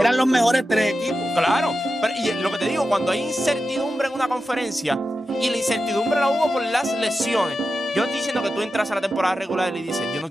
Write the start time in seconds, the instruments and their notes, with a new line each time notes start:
Already playing: felt piano G3 A#3 D4
0.31 felt piano F3 C4 D4
0.69 felt piano F3 C4 D4, violin C5
1.07 felt piano F3 C4 D4, violin F5
1.46 felt piano F3 C4 D4
1.85 felt piano C4 D4
2.23 felt piano F3 C4 D4, violin D5
2.61 felt piano C3 A3 C4 F4
2.65 violin C5
2.99 felt piano C3 A3 C4 F4
3.37 felt piano C3 A3 C4 F4
3.75 felt piano C4 D4 E4
4.15 felt piano D4 E4
4.53 felt piano C4 D4 E4
4.90 felt piano A3 C4 F4
5.28 felt piano A3 C4 F4, violin C5
5.67 felt piano A3 C4 F4, violin F5
6.06 felt piano A3 C4 F4
6.44 felt piano C4 F4
6.83 felt piano A3 C4 F4, violin E5
7.20 felt piano A#3 C4 E4
7.24 violin D5
7.59 felt piano A#3 C4 E4
7.96 felt piano A#3 C4 E4
8.35 felt piano A#3 C4 E4
8.73 felt piano C4 E4
9.11 felt piano A#3 C4 E4
9.49 felt piano G3 B3 F4
9.88 felt piano G3 B3 F4, violin D5